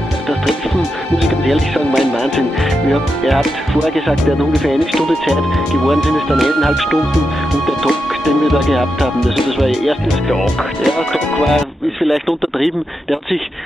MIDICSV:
0, 0, Header, 1, 8, 480
1, 0, Start_track
1, 0, Tempo, 740741
1, 791, Time_signature, 4, 2, 24, 8
1, 7535, End_track
2, 0, Start_track
2, 0, Title_t, "Flute"
2, 0, Program_c, 0, 73
2, 3208, Note_on_c, 0, 82, 86
2, 3448, Note_on_c, 0, 84, 84
2, 3457, Note_off_c, 0, 82, 0
2, 3679, Note_off_c, 0, 84, 0
2, 3689, Note_on_c, 0, 85, 90
2, 4046, Note_off_c, 0, 85, 0
2, 4081, Note_on_c, 0, 89, 108
2, 4406, Note_on_c, 0, 87, 101
2, 4416, Note_off_c, 0, 89, 0
2, 4565, Note_on_c, 0, 85, 94
2, 4574, Note_off_c, 0, 87, 0
2, 5994, Note_off_c, 0, 85, 0
2, 7045, Note_on_c, 0, 78, 85
2, 7284, Note_on_c, 0, 80, 88
2, 7294, Note_off_c, 0, 78, 0
2, 7535, Note_off_c, 0, 80, 0
2, 7535, End_track
3, 0, Start_track
3, 0, Title_t, "String section"
3, 0, Program_c, 1, 48
3, 0, Note_on_c, 1, 60, 78
3, 0, Note_on_c, 1, 67, 68
3, 0, Note_on_c, 1, 79, 79
3, 0, Note_on_c, 1, 81, 83
3, 2685, Note_off_c, 1, 67, 0
3, 2688, Note_off_c, 1, 79, 0
3, 2689, Note_off_c, 1, 60, 0
3, 2689, Note_off_c, 1, 81, 0
3, 2708, Note_on_c, 1, 65, 70
3, 2710, Note_on_c, 1, 80, 88
3, 2712, Note_on_c, 1, 61, 74
3, 2713, Note_on_c, 1, 75, 76
3, 6523, Note_off_c, 1, 65, 0
3, 6524, Note_off_c, 1, 80, 0
3, 6525, Note_off_c, 1, 61, 0
3, 6526, Note_off_c, 1, 75, 0
3, 6552, Note_on_c, 1, 69, 68
3, 6552, Note_on_c, 1, 76, 68
3, 6554, Note_on_c, 1, 83, 96
3, 6557, Note_on_c, 1, 61, 84
3, 7535, Note_off_c, 1, 61, 0
3, 7535, Note_off_c, 1, 69, 0
3, 7535, Note_off_c, 1, 76, 0
3, 7535, Note_off_c, 1, 83, 0
3, 7535, End_track
4, 0, Start_track
4, 0, Title_t, "Clean electric guitar"
4, 0, Program_c, 2, 27
4, 1762, Note_on_c, 2, 72, 61
4, 1762, Note_on_c, 2, 77, 62
4, 1901, Note_off_c, 2, 72, 0
4, 1901, Note_off_c, 2, 77, 0
4, 1906, Note_on_c, 2, 74, 76
4, 1915, Note_on_c, 2, 69, 65
4, 1988, Note_off_c, 2, 74, 0
4, 1992, Note_off_c, 2, 69, 0
4, 1995, Note_on_c, 2, 71, 75
4, 2000, Note_on_c, 2, 65, 68
4, 2137, Note_off_c, 2, 71, 0
4, 2140, Note_off_c, 2, 65, 0
4, 2146, Note_on_c, 2, 69, 78
4, 2150, Note_on_c, 2, 64, 65
4, 2373, Note_off_c, 2, 69, 0
4, 2375, Note_off_c, 2, 64, 0
4, 2393, Note_on_c, 2, 67, 69
4, 2397, Note_on_c, 2, 62, 60
4, 2699, Note_off_c, 2, 67, 0
4, 2701, Note_off_c, 2, 62, 0
4, 7535, End_track
5, 0, Start_track
5, 0, Title_t, "Upright piano"
5, 0, Program_c, 3, 0
5, 0, Control_c, 3, 64, 127
5, 0, Note_on_c, 3, 53, 82
5, 0, Note_on_c, 3, 57, 70
5, 0, Note_on_c, 3, 60, 71
5, 0, Note_on_c, 3, 62, 72
5, 0, Note_on_c, 3, 67, 90
5, 0, Note_on_c, 3, 69, 85
5, 0, Note_on_c, 3, 71, 53
5, 516, Note_off_c, 3, 53, 0
5, 519, Note_off_c, 3, 57, 0
5, 524, Note_off_c, 3, 60, 0
5, 527, Note_off_c, 3, 62, 0
5, 528, Note_off_c, 3, 69, 0
5, 783, Note_on_c, 3, 53, 86
5, 794, Note_on_c, 3, 57, 72
5, 798, Note_on_c, 3, 60, 69
5, 806, Note_on_c, 3, 62, 69
5, 811, Note_on_c, 3, 65, 98
5, 1414, Note_off_c, 3, 53, 0
5, 1420, Note_off_c, 3, 57, 0
5, 1422, Note_off_c, 3, 60, 0
5, 1426, Note_off_c, 3, 62, 0
5, 1428, Note_off_c, 3, 65, 0
5, 1503, Note_on_c, 3, 53, 89
5, 1508, Note_on_c, 3, 57, 77
5, 1515, Note_on_c, 3, 60, 80
5, 1523, Note_on_c, 3, 62, 79
5, 1527, Note_off_c, 3, 67, 0
5, 1527, Note_on_c, 3, 67, 92
5, 1633, Note_off_c, 3, 53, 0
5, 1635, Note_off_c, 3, 57, 0
5, 1639, Note_off_c, 3, 60, 0
5, 1643, Note_off_c, 3, 62, 0
5, 1645, Note_off_c, 3, 67, 0
5, 1658, Note_on_c, 3, 53, 82
5, 1663, Note_on_c, 3, 57, 79
5, 1670, Note_on_c, 3, 60, 82
5, 1676, Note_on_c, 3, 62, 76
5, 1682, Note_on_c, 3, 69, 94
5, 2435, Note_off_c, 3, 53, 0
5, 2438, Note_off_c, 3, 57, 0
5, 2441, Note_off_c, 3, 60, 0
5, 2444, Note_off_c, 3, 62, 0
5, 2447, Note_off_c, 3, 69, 0
5, 2704, Note_on_c, 3, 53, 75
5, 2712, Note_on_c, 3, 58, 72
5, 2719, Control_c, 3, 64, 0
5, 2720, Note_on_c, 3, 61, 76
5, 2721, Note_off_c, 3, 71, 0
5, 2726, Note_on_c, 3, 63, 73
5, 2731, Note_on_c, 3, 68, 83
5, 2816, Control_c, 3, 64, 127
5, 3335, Note_off_c, 3, 53, 0
5, 3338, Note_off_c, 3, 58, 0
5, 3343, Note_off_c, 3, 61, 0
5, 3346, Note_off_c, 3, 63, 0
5, 3348, Note_off_c, 3, 68, 0
5, 3426, Note_on_c, 3, 53, 73
5, 3433, Note_on_c, 3, 58, 63
5, 3440, Note_on_c, 3, 61, 61
5, 3446, Note_on_c, 3, 63, 67
5, 3452, Note_on_c, 3, 68, 75
5, 3554, Note_off_c, 3, 53, 0
5, 3558, Note_off_c, 3, 58, 0
5, 3562, Note_off_c, 3, 61, 0
5, 3565, Note_off_c, 3, 63, 0
5, 3568, Note_off_c, 3, 68, 0
5, 3578, Note_on_c, 3, 53, 68
5, 3586, Note_on_c, 3, 58, 68
5, 3592, Note_on_c, 3, 61, 61
5, 3597, Note_on_c, 3, 63, 62
5, 3603, Note_on_c, 3, 68, 74
5, 4355, Note_off_c, 3, 53, 0
5, 4359, Note_off_c, 3, 58, 0
5, 4362, Note_off_c, 3, 61, 0
5, 4365, Note_off_c, 3, 63, 0
5, 4368, Note_off_c, 3, 68, 0
5, 4623, Note_on_c, 3, 53, 70
5, 4629, Note_on_c, 3, 58, 65
5, 4636, Note_on_c, 3, 61, 64
5, 4644, Note_on_c, 3, 63, 63
5, 4650, Note_on_c, 3, 70, 69
5, 5254, Note_off_c, 3, 53, 0
5, 5257, Note_off_c, 3, 58, 0
5, 5261, Note_off_c, 3, 61, 0
5, 5265, Note_off_c, 3, 63, 0
5, 5268, Note_off_c, 3, 70, 0
5, 5347, Note_on_c, 3, 53, 92
5, 5355, Note_on_c, 3, 58, 85
5, 5358, Note_on_c, 3, 61, 76
5, 5368, Note_on_c, 3, 63, 81
5, 5372, Note_on_c, 3, 68, 93
5, 5475, Note_off_c, 3, 53, 0
5, 5479, Note_off_c, 3, 58, 0
5, 5481, Note_off_c, 3, 61, 0
5, 5485, Note_off_c, 3, 63, 0
5, 5488, Note_off_c, 3, 68, 0
5, 5498, Note_on_c, 3, 53, 87
5, 5504, Note_on_c, 3, 58, 75
5, 5511, Note_on_c, 3, 61, 77
5, 5516, Note_on_c, 3, 63, 79
5, 5525, Note_on_c, 3, 68, 100
5, 6275, Note_off_c, 3, 53, 0
5, 6278, Note_off_c, 3, 58, 0
5, 6281, Note_off_c, 3, 61, 0
5, 6284, Note_off_c, 3, 63, 0
5, 6289, Note_off_c, 3, 68, 0
5, 6541, Note_on_c, 3, 54, 78
5, 6548, Note_on_c, 3, 59, 81
5, 6554, Note_on_c, 3, 61, 81
5, 6557, Control_c, 3, 64, 0
5, 6561, Note_on_c, 3, 64, 71
5, 6567, Note_on_c, 3, 69, 91
5, 6679, Control_c, 3, 64, 127
5, 7173, Note_off_c, 3, 54, 0
5, 7177, Note_off_c, 3, 59, 0
5, 7180, Note_off_c, 3, 61, 0
5, 7183, Note_off_c, 3, 64, 0
5, 7186, Note_off_c, 3, 69, 0
5, 7264, Note_on_c, 3, 54, 80
5, 7271, Note_on_c, 3, 59, 66
5, 7279, Note_on_c, 3, 61, 64
5, 7284, Note_on_c, 3, 64, 68
5, 7291, Note_on_c, 3, 69, 75
5, 7393, Note_off_c, 3, 54, 0
5, 7397, Note_off_c, 3, 59, 0
5, 7401, Note_off_c, 3, 61, 0
5, 7403, Note_off_c, 3, 64, 0
5, 7407, Note_off_c, 3, 69, 0
5, 7419, Note_on_c, 3, 54, 74
5, 7426, Note_on_c, 3, 59, 66
5, 7433, Note_on_c, 3, 61, 70
5, 7439, Note_on_c, 3, 64, 63
5, 7445, Note_on_c, 3, 69, 78
5, 7535, Note_off_c, 3, 54, 0
5, 7535, Note_off_c, 3, 59, 0
5, 7535, Note_off_c, 3, 61, 0
5, 7535, Note_off_c, 3, 64, 0
5, 7535, Note_off_c, 3, 69, 0
5, 7535, End_track
6, 0, Start_track
6, 0, Title_t, "Fingered electric bass"
6, 0, Program_c, 4, 33
6, 233, Note_on_c, 4, 31, 78
6, 297, Note_off_c, 4, 31, 0
6, 464, Note_on_c, 4, 29, 88
6, 532, Note_off_c, 4, 29, 0
6, 713, Note_on_c, 4, 29, 90
6, 778, Note_off_c, 4, 29, 0
6, 795, Note_on_c, 4, 31, 107
6, 1101, Note_off_c, 4, 31, 0
6, 1676, Note_on_c, 4, 31, 92
6, 1739, Note_off_c, 4, 31, 0
6, 1764, Note_on_c, 4, 33, 84
6, 1947, Note_off_c, 4, 33, 0
6, 2146, Note_on_c, 4, 35, 88
6, 2213, Note_off_c, 4, 35, 0
6, 2384, Note_on_c, 4, 36, 94
6, 2452, Note_off_c, 4, 36, 0
6, 2637, Note_on_c, 4, 36, 88
6, 2700, Note_off_c, 4, 36, 0
6, 2714, Note_on_c, 4, 39, 88
6, 3020, Note_off_c, 4, 39, 0
6, 3436, Note_on_c, 4, 41, 79
6, 3622, Note_off_c, 4, 41, 0
6, 3679, Note_on_c, 4, 41, 90
6, 3864, Note_off_c, 4, 41, 0
6, 4075, Note_on_c, 4, 39, 87
6, 4139, Note_off_c, 4, 39, 0
6, 4303, Note_on_c, 4, 37, 80
6, 4372, Note_off_c, 4, 37, 0
6, 4553, Note_on_c, 4, 37, 93
6, 4618, Note_off_c, 4, 37, 0
6, 4631, Note_on_c, 4, 39, 99
6, 4939, Note_off_c, 4, 39, 0
6, 5512, Note_on_c, 4, 39, 87
6, 5603, Note_off_c, 4, 39, 0
6, 5603, Note_on_c, 4, 41, 88
6, 5786, Note_off_c, 4, 41, 0
6, 5986, Note_on_c, 4, 43, 82
6, 6053, Note_off_c, 4, 43, 0
6, 6222, Note_on_c, 4, 44, 88
6, 6291, Note_off_c, 4, 44, 0
6, 6469, Note_on_c, 4, 32, 88
6, 6535, Note_off_c, 4, 32, 0
6, 6553, Note_on_c, 4, 35, 94
6, 6860, Note_off_c, 4, 35, 0
6, 7435, Note_on_c, 4, 37, 93
6, 7499, Note_off_c, 4, 37, 0
6, 7535, End_track
7, 0, Start_track
7, 0, Title_t, "Muted fingered electric bass strokes"
7, 1189, Note_on_c, 9, 29, 43
7, 1254, Note_off_c, 9, 29, 0
7, 1515, Note_on_c, 9, 29, 37
7, 1580, Note_off_c, 9, 29, 0
7, 3115, Note_on_c, 9, 29, 42
7, 3179, Note_off_c, 9, 29, 0
7, 4160, Note_on_c, 9, 29, 49
7, 4225, Note_off_c, 9, 29, 0
7, 5030, Note_on_c, 9, 29, 44
7, 5095, Note_off_c, 9, 29, 0
7, 5355, Note_on_c, 9, 29, 45
7, 5420, Note_off_c, 9, 29, 0
7, 6075, Note_on_c, 9, 29, 44
7, 6140, Note_off_c, 9, 29, 0
7, 6950, Note_on_c, 9, 29, 43
7, 7015, Note_off_c, 9, 29, 0
7, 7278, Note_on_c, 9, 29, 42
7, 7343, Note_off_c, 9, 29, 0
7, 7535, End_track
8, 0, Start_track
8, 0, Title_t, "Drums"
8, 72, Note_on_c, 9, 36, 96
8, 73, Note_on_c, 9, 42, 71
8, 85, Note_on_c, 9, 38, 42
8, 136, Note_off_c, 9, 36, 0
8, 138, Note_off_c, 9, 42, 0
8, 150, Note_off_c, 9, 38, 0
8, 301, Note_on_c, 9, 42, 75
8, 315, Note_on_c, 9, 26, 82
8, 319, Note_on_c, 9, 38, 100
8, 366, Note_off_c, 9, 42, 0
8, 380, Note_off_c, 9, 26, 0
8, 383, Note_off_c, 9, 38, 0
8, 461, Note_on_c, 9, 36, 82
8, 526, Note_off_c, 9, 36, 0
8, 547, Note_on_c, 9, 42, 70
8, 611, Note_off_c, 9, 42, 0
8, 787, Note_on_c, 9, 42, 89
8, 790, Note_on_c, 9, 36, 113
8, 851, Note_off_c, 9, 42, 0
8, 855, Note_off_c, 9, 36, 0
8, 1029, Note_on_c, 9, 36, 104
8, 1032, Note_on_c, 9, 42, 71
8, 1040, Note_on_c, 9, 38, 35
8, 1094, Note_off_c, 9, 36, 0
8, 1097, Note_off_c, 9, 42, 0
8, 1105, Note_off_c, 9, 38, 0
8, 1267, Note_on_c, 9, 42, 80
8, 1280, Note_on_c, 9, 26, 78
8, 1283, Note_on_c, 9, 38, 89
8, 1332, Note_off_c, 9, 42, 0
8, 1345, Note_off_c, 9, 26, 0
8, 1348, Note_off_c, 9, 38, 0
8, 1417, Note_on_c, 9, 42, 46
8, 1482, Note_off_c, 9, 42, 0
8, 1507, Note_on_c, 9, 42, 66
8, 1571, Note_off_c, 9, 42, 0
8, 1671, Note_on_c, 9, 36, 84
8, 1675, Note_on_c, 9, 38, 35
8, 1736, Note_off_c, 9, 36, 0
8, 1740, Note_off_c, 9, 38, 0
8, 1747, Note_on_c, 9, 42, 81
8, 1761, Note_on_c, 9, 36, 89
8, 1812, Note_off_c, 9, 42, 0
8, 1826, Note_off_c, 9, 36, 0
8, 1990, Note_on_c, 9, 42, 67
8, 1991, Note_on_c, 9, 36, 88
8, 2002, Note_on_c, 9, 38, 40
8, 2055, Note_off_c, 9, 42, 0
8, 2056, Note_off_c, 9, 36, 0
8, 2067, Note_off_c, 9, 38, 0
8, 2143, Note_on_c, 9, 36, 88
8, 2207, Note_off_c, 9, 36, 0
8, 2221, Note_on_c, 9, 42, 76
8, 2236, Note_on_c, 9, 26, 70
8, 2239, Note_on_c, 9, 38, 92
8, 2286, Note_off_c, 9, 42, 0
8, 2300, Note_off_c, 9, 26, 0
8, 2304, Note_off_c, 9, 38, 0
8, 2382, Note_on_c, 9, 36, 86
8, 2446, Note_off_c, 9, 36, 0
8, 2469, Note_on_c, 9, 42, 64
8, 2534, Note_off_c, 9, 42, 0
8, 2706, Note_on_c, 9, 42, 92
8, 2711, Note_on_c, 9, 36, 112
8, 2771, Note_off_c, 9, 42, 0
8, 2776, Note_off_c, 9, 36, 0
8, 2949, Note_on_c, 9, 36, 97
8, 2951, Note_on_c, 9, 42, 66
8, 2959, Note_on_c, 9, 38, 36
8, 3014, Note_off_c, 9, 36, 0
8, 3016, Note_off_c, 9, 42, 0
8, 3024, Note_off_c, 9, 38, 0
8, 3111, Note_on_c, 9, 38, 32
8, 3176, Note_off_c, 9, 38, 0
8, 3185, Note_on_c, 9, 42, 79
8, 3198, Note_on_c, 9, 26, 78
8, 3201, Note_on_c, 9, 38, 97
8, 3250, Note_off_c, 9, 42, 0
8, 3263, Note_off_c, 9, 26, 0
8, 3266, Note_off_c, 9, 38, 0
8, 3336, Note_on_c, 9, 42, 44
8, 3401, Note_off_c, 9, 42, 0
8, 3424, Note_on_c, 9, 42, 70
8, 3489, Note_off_c, 9, 42, 0
8, 3591, Note_on_c, 9, 36, 82
8, 3656, Note_off_c, 9, 36, 0
8, 3666, Note_on_c, 9, 42, 79
8, 3731, Note_off_c, 9, 42, 0
8, 3907, Note_on_c, 9, 42, 72
8, 3910, Note_on_c, 9, 36, 96
8, 3972, Note_off_c, 9, 42, 0
8, 3975, Note_off_c, 9, 36, 0
8, 4140, Note_on_c, 9, 42, 67
8, 4154, Note_on_c, 9, 26, 78
8, 4157, Note_on_c, 9, 38, 95
8, 4204, Note_off_c, 9, 42, 0
8, 4219, Note_off_c, 9, 26, 0
8, 4222, Note_off_c, 9, 38, 0
8, 4299, Note_on_c, 9, 36, 92
8, 4364, Note_off_c, 9, 36, 0
8, 4385, Note_on_c, 9, 42, 73
8, 4449, Note_off_c, 9, 42, 0
8, 4623, Note_on_c, 9, 42, 88
8, 4628, Note_on_c, 9, 36, 112
8, 4688, Note_off_c, 9, 42, 0
8, 4693, Note_off_c, 9, 36, 0
8, 4866, Note_on_c, 9, 36, 104
8, 4868, Note_on_c, 9, 42, 67
8, 4931, Note_off_c, 9, 36, 0
8, 4933, Note_off_c, 9, 42, 0
8, 5035, Note_on_c, 9, 38, 34
8, 5099, Note_off_c, 9, 38, 0
8, 5102, Note_on_c, 9, 42, 78
8, 5115, Note_on_c, 9, 26, 68
8, 5119, Note_on_c, 9, 38, 92
8, 5167, Note_off_c, 9, 42, 0
8, 5180, Note_off_c, 9, 26, 0
8, 5183, Note_off_c, 9, 38, 0
8, 5343, Note_on_c, 9, 42, 72
8, 5408, Note_off_c, 9, 42, 0
8, 5509, Note_on_c, 9, 36, 86
8, 5574, Note_off_c, 9, 36, 0
8, 5584, Note_on_c, 9, 42, 75
8, 5598, Note_on_c, 9, 36, 81
8, 5649, Note_off_c, 9, 42, 0
8, 5663, Note_off_c, 9, 36, 0
8, 5828, Note_on_c, 9, 42, 72
8, 5829, Note_on_c, 9, 36, 89
8, 5893, Note_off_c, 9, 42, 0
8, 5894, Note_off_c, 9, 36, 0
8, 5976, Note_on_c, 9, 42, 43
8, 5982, Note_on_c, 9, 36, 88
8, 6041, Note_off_c, 9, 42, 0
8, 6046, Note_off_c, 9, 36, 0
8, 6066, Note_on_c, 9, 42, 76
8, 6080, Note_on_c, 9, 26, 80
8, 6083, Note_on_c, 9, 38, 98
8, 6131, Note_off_c, 9, 42, 0
8, 6145, Note_off_c, 9, 26, 0
8, 6148, Note_off_c, 9, 38, 0
8, 6219, Note_on_c, 9, 36, 90
8, 6284, Note_off_c, 9, 36, 0
8, 6308, Note_on_c, 9, 42, 71
8, 6373, Note_off_c, 9, 42, 0
8, 6546, Note_on_c, 9, 42, 89
8, 6548, Note_on_c, 9, 36, 112
8, 6611, Note_off_c, 9, 42, 0
8, 6613, Note_off_c, 9, 36, 0
8, 6787, Note_on_c, 9, 36, 102
8, 6794, Note_on_c, 9, 42, 65
8, 6802, Note_on_c, 9, 38, 36
8, 6852, Note_off_c, 9, 36, 0
8, 6859, Note_off_c, 9, 42, 0
8, 6867, Note_off_c, 9, 38, 0
8, 6957, Note_on_c, 9, 38, 36
8, 7022, Note_off_c, 9, 38, 0
8, 7024, Note_on_c, 9, 42, 77
8, 7038, Note_on_c, 9, 26, 74
8, 7041, Note_on_c, 9, 38, 102
8, 7089, Note_off_c, 9, 42, 0
8, 7102, Note_off_c, 9, 26, 0
8, 7106, Note_off_c, 9, 38, 0
8, 7174, Note_on_c, 9, 42, 46
8, 7238, Note_off_c, 9, 42, 0
8, 7264, Note_on_c, 9, 42, 69
8, 7329, Note_off_c, 9, 42, 0
8, 7429, Note_on_c, 9, 36, 85
8, 7432, Note_on_c, 9, 38, 35
8, 7494, Note_off_c, 9, 36, 0
8, 7497, Note_off_c, 9, 38, 0
8, 7505, Note_on_c, 9, 42, 71
8, 7535, Note_off_c, 9, 42, 0
8, 7535, End_track
0, 0, End_of_file